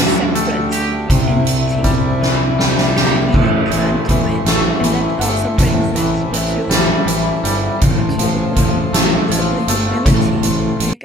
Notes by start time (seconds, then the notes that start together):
Already playing: D2 D3 A3 D4 G4
0.35 A3, closed hi-hat
0.72 G4, closed hi-hat
1.08 C2 C3 C4 E4, kick, closed hi-hat
1.47 closed hi-hat
1.84 G3, kick, closed hi-hat
2.21 E3, snare
2.59 G3, snare
2.78 snare
2.96 G4, snare
3.34 A1 A2 A3 E4 C5, kick, crash
3.71 A1 E3, closed hi-hat
4.08 A1 E3, kick, closed hi-hat
4.45 A1 A3, snare, closed hi-hat
4.81 A1 E3, closed hi-hat
5.19 G1 A3, closed hi-hat
5.58 A1 A2 C4 A4, kick, closed hi-hat
5.94 A1 E3, closed hi-hat
6.31 A1 E3, closed hi-hat
6.68 A1 G3, snare, closed hi-hat
7.06 A1 E3, closed hi-hat
7.43 G1 G3, closed hi-hat
7.81 A1 A2 A3 F4 C5, kick, closed hi-hat
8.18 A1 F3, closed hi-hat
8.56 A1 F3, kick, closed hi-hat
8.93 A1 A3, snare, closed hi-hat
9.30 A1 F3, closed hi-hat
9.67 G1 A3, closed hi-hat
10.05 A1 A2, kick, closed hi-hat
10.42 A1, closed hi-hat
10.80 A1, closed hi-hat